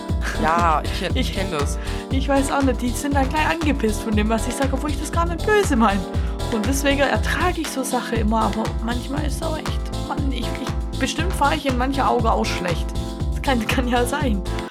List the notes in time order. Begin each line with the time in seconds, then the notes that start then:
Already playing: G3 A#3 D4 E4
0.08 E2, kick, closed hi-hat, tambourine
0.21 closed hi-hat
0.33 E1 G3 A#3 D4 E4, open hi-hat, tambourine
0.47 finger snap, closed hi-hat, tambourine
0.59 E2, kick, clap, closed hi-hat, tambourine
0.72 closed hi-hat
0.85 E1, kick, open hi-hat, tambourine
0.98 closed hi-hat, tambourine
1.10 E2, kick, closed hi-hat, tambourine
1.22 closed hi-hat
1.35 E1 G3 A#3 D4 A4, open hi-hat, tambourine
1.48 closed hi-hat, tambourine
1.60 E2 G3 A#3 D4 A4, kick, clap, closed hi-hat, tambourine
1.73 closed hi-hat
1.85 E1 G3 A#3 D4 G4, open hi-hat, tambourine
1.99 closed hi-hat, tambourine
2.11 E2, kick, closed hi-hat, tambourine
2.25 closed hi-hat
2.35 E1 G3 A#3 D4 E4, open hi-hat, tambourine
2.49 finger snap, closed hi-hat, tambourine
2.61 E2, kick, clap, closed hi-hat, tambourine
2.74 closed hi-hat
2.86 E1, open hi-hat, tambourine
2.99 closed hi-hat, tambourine
3.11 E2 G3 A#3 D4 E4, kick, closed hi-hat, tambourine
3.24 clap, closed hi-hat
3.36 E1, open hi-hat, tambourine
3.49 closed hi-hat, tambourine
3.62 E2 G3 A#3 D4 E4, kick, clap, closed hi-hat, tambourine
3.75 closed hi-hat
3.87 E1 G3 A#3 C#4 E4, open hi-hat, tambourine
4.00 closed hi-hat, tambourine
4.12 E2, kick, closed hi-hat, tambourine
4.26 closed hi-hat
4.37 E1 G3 A#3 C#4 E4, open hi-hat, tambourine
4.50 finger snap, muted fingered electric bass stroke, closed hi-hat, tambourine
4.63 E2, kick, clap, closed hi-hat, tambourine
4.76 closed hi-hat
4.88 E1, kick, open hi-hat, tambourine
5.01 closed hi-hat, tambourine
5.13 E2, kick, closed hi-hat, tambourine
5.26 closed hi-hat
5.38 E1 G3 A#3 C#4 A4, open hi-hat, tambourine
5.51 closed hi-hat, tambourine
5.63 E2 G3 A#3 C#4 A4, kick, clap, closed hi-hat, tambourine
5.76 closed hi-hat
5.88 E1 G3 A#3 C#4 G4, open hi-hat, tambourine
6.01 closed hi-hat, tambourine
6.14 E2, kick, closed hi-hat, tambourine
6.27 closed hi-hat
6.39 E1 G3 A#3 C#4 E4, open hi-hat, tambourine
6.52 finger snap, closed hi-hat, tambourine
6.64 E2, kick, clap, closed hi-hat, tambourine
6.77 closed hi-hat
6.89 E1, open hi-hat, tambourine
7.02 closed hi-hat, tambourine
7.15 E2 G3 A#3 C#4 E4, kick, closed hi-hat, tambourine
7.27 clap, closed hi-hat
7.40 E1, kick, open hi-hat, tambourine
7.53 muted fingered electric bass stroke, closed hi-hat, tambourine
7.65 G3 A#3 C#4 E4, clap, closed hi-hat, tambourine
7.78 closed hi-hat
7.90 F3 A3 C4 E4, open hi-hat, tambourine
8.03 closed hi-hat, tambourine
8.15 D2, kick, closed hi-hat, tambourine
8.28 closed hi-hat
8.40 A1 F3 A3 C4 E4, open hi-hat, tambourine
8.53 finger snap, closed hi-hat, tambourine
8.66 D2, kick, clap, closed hi-hat, tambourine
8.79 closed hi-hat
8.91 A1, kick, open hi-hat, tambourine
9.04 closed hi-hat, tambourine
9.17 D2, kick, closed hi-hat, tambourine
9.28 closed hi-hat
9.42 A1 F3 A3 C4 G4, open hi-hat, tambourine
9.54 muted fingered electric bass stroke, closed hi-hat, tambourine
9.66 D2 F3 A3 C4 G4, kick, clap, closed hi-hat, tambourine
9.79 closed hi-hat
9.92 A1 F3 A3 C4 F4, open hi-hat, tambourine
10.04 closed hi-hat, tambourine
10.17 D2, kick, closed hi-hat, tambourine
10.30 closed hi-hat
10.42 A1 F3 A3 C4 E4, open hi-hat, tambourine
10.55 finger snap, closed hi-hat, tambourine
10.68 D2, kick, clap, closed hi-hat, tambourine
10.81 closed hi-hat
10.93 A1, open hi-hat, tambourine
11.06 closed hi-hat, tambourine
11.18 D2 F3 A3 C4 E4, kick, closed hi-hat, tambourine
11.31 clap, closed hi-hat
11.43 A1, open hi-hat, tambourine
11.56 muted fingered electric bass stroke, closed hi-hat, tambourine
11.68 D2 F3 A3 C4 E4, kick, clap, closed hi-hat, tambourine
11.82 closed hi-hat
11.93 A1 F3 A3 C4 E4, open hi-hat, tambourine
12.07 closed hi-hat, tambourine
12.19 D2, kick, closed hi-hat, tambourine
12.32 closed hi-hat
12.43 A1 F3 A3 C4 E4, open hi-hat, tambourine
12.57 finger snap, closed hi-hat, tambourine
12.69 D2, kick, clap, closed hi-hat, tambourine
12.83 closed hi-hat
12.95 A1, kick, open hi-hat, tambourine
13.08 closed hi-hat, tambourine
13.20 D2, kick, closed hi-hat, tambourine
13.32 closed hi-hat
13.45 A1 F3 A3 C4 G4, open hi-hat, tambourine
13.58 muted fingered electric bass stroke, closed hi-hat, tambourine
13.70 D2 F3 A3 C4 G4, kick, clap, closed hi-hat, tambourine
13.83 closed hi-hat
13.95 A1 F3 A3 C4 F4, open hi-hat, tambourine
14.07 closed hi-hat, tambourine
14.20 D2, kick, closed hi-hat, tambourine
14.33 closed hi-hat
14.45 A1 F3 A3 C4 E4, open hi-hat, tambourine
14.58 finger snap, muted fingered electric bass stroke, closed hi-hat, tambourine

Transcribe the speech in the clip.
Ja, ich kenne ich kenn das. Ich weiß auch nicht, die sind dann gleich angepisst von dem, was ich sage, obwohl ich das gar nicht böse meine. Und deswegen ertrage ich so Sache immer, aber manchmal ist auch echt, man, ich, ich, bestimmt fahre ich in mancher Auge auch schlecht. Das kann, kann ja sein.